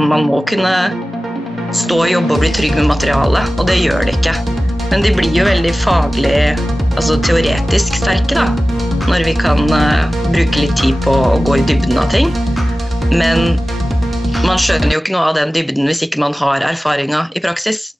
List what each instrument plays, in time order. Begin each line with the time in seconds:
Already playing: synth drone A#2 F3, riser
0.02 synth arpeggio sound C#4, closed hi-hat
0.13 supersaw synth F3 A#3 A#4, synth arpeggio sound A#3, closed hi-hat
0.24 synth arpeggio sound A#3, closed hi-hat
0.35 synth arpeggio sound C#4
0.47 synth arpeggio sound A#3, closed hi-hat
0.57 supersaw synth F3 A#3 A#4, synth arpeggio sound A#3, closed hi-hat
0.69 synth arpeggio sound C#4, closed hi-hat
0.80 synth arpeggio sound A#3
0.91 supersaw synth F3 A#3 A#4, synth arpeggio sound A#3, closed hi-hat
1.02 synth arpeggio sound C#4, closed hi-hat
1.13 synth arpeggio sound A#3, closed hi-hat
1.24 supersaw synth F3 A#3 A#4, synth arpeggio sound A#3
1.36 synth arpeggio sound C#4, closed hi-hat
1.46 synth arpeggio sound A#3, closed hi-hat
1.58 supersaw synth F3 A#3 A#4, synth arpeggio sound A#3, closed hi-hat
1.68 supersaw synth F3 A#3 A#4, synth arpeggio sound C#4
1.80 synth arpeggio sound A#3, closed hi-hat
1.91 synth arpeggio sound A#3, closed hi-hat
2.02 supersaw synth F3 A#3 A#4, synth arpeggio sound C#4, closed hi-hat
2.13 synth arpeggio sound A#3
2.24 synth arpeggio sound A#3, closed hi-hat
2.35 synth drone A#2 F3, supersaw synth F3 A#3 A#4, synth arpeggio sound A#3, kick, closed hi-hat, crash
2.47 synth arpeggio sound A#3, closed hi-hat
2.57 sub bass A#1, synth arpeggio sound C#4, open hi-hat
2.69 sub bass A#1, supersaw synth F3 A#3 A#4, synth arpeggio sound A#3, closed hi-hat, mid tom
2.80 synth arpeggio sound A#3, kick, closed hi-hat
2.91 synth arpeggio sound C#4, closed hi-hat
3.02 sub bass A#1, supersaw synth F3 A#3 A#4, synth arpeggio sound A#3, open hi-hat
3.13 sub bass A#1, synth arpeggio sound A#3, closed hi-hat, mid tom
3.24 synth arpeggio sound C#4, kick, closed hi-hat
3.36 supersaw synth F3 A#3 A#4, synth arpeggio sound A#3, closed hi-hat, mid tom
3.46 sub bass A#1, synth arpeggio sound A#3, open hi-hat
3.58 sub bass A#1, synth arpeggio sound C#4, closed hi-hat, mid tom
3.68 supersaw synth F3 A#3 A#4, synth arpeggio sound A#3, kick, clap, closed hi-hat
3.80 synth arpeggio sound A#3, closed hi-hat
3.91 sub bass A#1, synth arpeggio sound C#4, open hi-hat
4.02 sub bass A#1, synth arpeggio sound A#3, closed hi-hat
4.13 supersaw synth F3 A#3 A#4, synth arpeggio sound A#3, kick, closed hi-hat
4.24 synth arpeggio sound C#4, closed hi-hat
4.35 sub bass A#1, synth arpeggio sound A#3, open hi-hat
4.47 sub bass A#1, supersaw synth F3 A#3 A#4, synth arpeggio sound A#3, closed hi-hat, mid tom
4.57 synth arpeggio sound C#4, kick, closed hi-hat
4.69 synth arpeggio sound A#3, closed hi-hat
4.79 sub bass A#1, supersaw synth F3 A#3 A#4, synth arpeggio sound A#3, open hi-hat
4.91 sub bass A#1, synth arpeggio sound C#4, closed hi-hat, mid tom
5.02 synth arpeggio sound A#3, kick, closed hi-hat
5.13 supersaw synth F3 A#3 A#4, synth arpeggio sound A#3, closed hi-hat, mid tom
5.24 sub bass A#1, synth arpeggio sound C#4, open hi-hat
5.36 sub bass A#1, synth arpeggio sound A#3, closed hi-hat, mid tom
5.46 supersaw synth F3 A#3 A#4, synth arpeggio sound A#3, kick, clap, closed hi-hat
5.58 synth arpeggio sound C#4, closed hi-hat
5.68 sub bass A#1, synth arpeggio sound A#3, open hi-hat
5.80 sub bass A#1, synth arpeggio sound A#3, closed hi-hat
5.91 supersaw synth F3 A#3 A#4, synth arpeggio sound C#4, kick, closed hi-hat
6.02 synth arpeggio sound A#3, closed hi-hat
6.13 sub bass A#1, synth arpeggio sound A#3, open hi-hat
6.24 sub bass A#1, supersaw synth F3 A#3 A#4, synth arpeggio sound C#4, closed hi-hat, mid tom
6.35 synth arpeggio sound A#3, kick, closed hi-hat
6.47 synth arpeggio sound A#3, closed hi-hat
6.57 sub bass A#1, supersaw synth F3 A#3 A#4, synth arpeggio sound C#4, open hi-hat
6.69 sub bass A#1, synth arpeggio sound A#3, closed hi-hat, mid tom
6.79 synth arpeggio sound A#3, kick, closed hi-hat
6.91 supersaw synth F3 A#3 A#4, synth arpeggio sound C#4, closed hi-hat, mid tom
7.02 sub bass A#1, synth arpeggio sound A#3, open hi-hat
7.13 sub bass A#1, synth arpeggio sound A#3, closed hi-hat, mid tom
7.24 supersaw synth F3 A#3 A#4, synth arpeggio sound C#4, kick, clap, closed hi-hat
7.36 synth arpeggio sound A#3, closed hi-hat
7.46 sub bass A#1, synth arpeggio sound A#3, open hi-hat
7.58 sub bass A#1, synth arpeggio sound C#4, closed hi-hat
7.68 supersaw synth F3 A#3 A#4, synth arpeggio sound A#3, kick, closed hi-hat
7.80 synth arpeggio sound A#3, closed hi-hat
7.91 sub bass A#1, synth arpeggio sound C#4, open hi-hat
8.02 sub bass A#1, supersaw synth F3 A#3 A#4, synth arpeggio sound A#3, closed hi-hat, mid tom
8.13 synth arpeggio sound A#3, kick, closed hi-hat
8.24 synth arpeggio sound C#4, closed hi-hat
8.35 sub bass A#1, supersaw synth F3 A#3 A#4, synth arpeggio sound A#3, open hi-hat
8.47 sub bass A#1, synth arpeggio sound A#3, closed hi-hat, mid tom
8.57 synth arpeggio sound C#4, kick, closed hi-hat
8.69 supersaw synth F3 A#3 A#4, synth arpeggio sound A#3, closed hi-hat, mid tom
8.79 sub bass A#1, synth arpeggio sound A#4, open hi-hat
8.91 sub bass A#1, synth arpeggio sound C#4, closed hi-hat, mid tom
9.02 supersaw synth F3 A#3 A#4, synth arpeggio sound A#3, kick, clap, closed hi-hat
9.13 synth arpeggio sound A#3, closed hi-hat
9.24 sub bass A#1, synth arpeggio sound A#3, open hi-hat
9.36 sub bass A#1, synth arpeggio sound A#3, closed hi-hat
9.46 supersaw synth F3 A#3 A#4, synth arpeggio sound A#3, kick, closed hi-hat, ride
9.58 synth arpeggio sound A#3, closed hi-hat
9.68 sub bass A#1, synth arpeggio sound A#3, open hi-hat, ride
9.80 sub bass A#1, supersaw synth F3 A#3 A#4, synth arpeggio sound A#3, closed hi-hat, mid tom
9.91 synth arpeggio sound A#3, kick, closed hi-hat, ride
10.02 synth arpeggio sound A#3, closed hi-hat
10.13 sub bass A#1, supersaw synth F3 A#3 A#4, synth arpeggio sound A#3, open hi-hat, ride
10.24 sub bass A#1, synth arpeggio sound A#3, closed hi-hat, mid tom
10.35 synth arpeggio sound A#3, kick, closed hi-hat, ride
10.47 supersaw synth F3 A#3 A#4, synth arpeggio sound A#3, closed hi-hat, mid tom
10.57 sub bass A#1, synth arpeggio sound A#3, open hi-hat, ride
10.69 sub bass A#1, synth arpeggio sound A#3, closed hi-hat, mid tom
10.79 supersaw synth F3 A#3 A#4, synth arpeggio sound A#3, kick, clap, closed hi-hat, ride
10.91 synth arpeggio sound A#3, closed hi-hat
11.02 sub bass A#1, synth arpeggio sound A#3, open hi-hat, ride
11.13 sub bass A#1, synth arpeggio sound A#3, closed hi-hat
11.24 supersaw synth F3 A#3 A#4, synth arpeggio sound A#3, kick, closed hi-hat, ride
11.36 synth arpeggio sound A#3, closed hi-hat
11.46 sub bass A#1, synth arpeggio sound A#3, open hi-hat, ride
11.58 sub bass A#1, supersaw synth F3 A#3 A#4, synth arpeggio sound A#3, closed hi-hat, mid tom
11.68 synth arpeggio sound A#3, kick, closed hi-hat, ride
11.80 synth arpeggio sound A#3, closed hi-hat
11.91 sub bass A#1, supersaw synth F3 A#3 A#4, synth arpeggio sound A#3, open hi-hat, ride
12.02 sub bass A#1, synth arpeggio sound A#3, closed hi-hat, mid tom
12.13 synth arpeggio sound A#3, kick, closed hi-hat, ride
12.24 supersaw synth F3 A#3 A#4, synth arpeggio sound A#3, closed hi-hat, mid tom
12.35 sub bass A#1, synth arpeggio sound A#3, open hi-hat, ride
12.47 sub bass A#1, synth arpeggio sound A#3, closed hi-hat, mid tom
12.57 supersaw synth F3 A#3 A#4, synth arpeggio sound A#3, kick, clap, closed hi-hat, ride
12.69 synth arpeggio sound A#3, closed hi-hat
12.80 sub bass A#1, synth arpeggio sound A#3, open hi-hat, ride
12.91 sub bass A#1, synth arpeggio sound A#3, closed hi-hat
13.02 supersaw synth F3 A#3 A#4, synth arpeggio sound A#3, kick, closed hi-hat, ride
13.13 synth arpeggio sound A#3, closed hi-hat
13.24 sub bass A#1, synth arpeggio sound A#3, open hi-hat, ride
13.36 sub bass A#1, supersaw synth F3 A#3 A#4, synth arpeggio sound A#3, closed hi-hat, mid tom
13.46 synth arpeggio sound A#3, kick, closed hi-hat, ride
13.58 synth arpeggio sound A#3, closed hi-hat
13.68 sub bass A#1, supersaw synth F3 A#3 A#4, synth arpeggio sound A#3, open hi-hat, ride
13.80 sub bass A#1, synth arpeggio sound A#3, closed hi-hat, mid tom
13.91 synth arpeggio sound A#3, kick, closed hi-hat, ride
14.02 supersaw synth F3 A#3 A#4, synth arpeggio sound A#3, closed hi-hat, mid tom
14.13 sub bass A#1, synth arpeggio sound A#3, open hi-hat, ride
14.24 sub bass A#1, synth arpeggio sound A#3, closed hi-hat, mid tom
14.35 supersaw synth F3 A#3 A#4, synth arpeggio sound A#3, kick, clap, closed hi-hat, ride
14.47 synth arpeggio sound A#3, closed hi-hat
14.57 sub bass A#1, synth arpeggio sound A#3, open hi-hat, ride
14.69 sub bass A#1, synth arpeggio sound A#3, closed hi-hat
14.80 supersaw synth F3 A#3 A#4, synth arpeggio sound A#3, kick, closed hi-hat, ride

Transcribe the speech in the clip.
Man må kunne stå og jobbe og bli trygg med materialet, og det gjør det ikke. Men de blir jo veldig faglig, altså teoretisk sterke, da. Når vi kan uh, bruke litt tid på å gå i dybden av ting. Men man skjønner jo ikke noe av den dybden hvis ikke man har erfaringa i praksis,